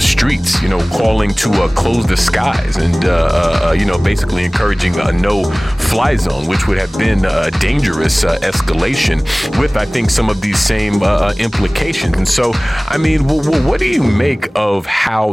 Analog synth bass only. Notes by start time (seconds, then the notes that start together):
Already playing: F1
0.18 F2
0.79 F2
1.69 F1
1.80 F2
1.93 C2
2.18 F2
2.80 F2
3.05 G#2
3.19 F1
3.30 D#2
3.44 F1
3.69 D#2
3.80 F1
3.93 F1
4.18 F2
4.80 F2
5.44 D#2
5.68 F1
5.80 D#2
14.05 F2